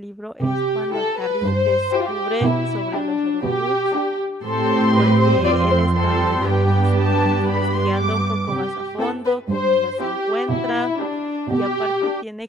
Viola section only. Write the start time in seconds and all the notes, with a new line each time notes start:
0.92 E4 G4
1.94 E4 G4
2.94 D4 G4
3.95 D4 G4
4.45 C4 G4
5.45 C4 F4
5.95 C4 F4
6.45 B3 D4
9.00 C4 E4
10.01 C4 E4
11.01 D4 G4
12.02 D4 G4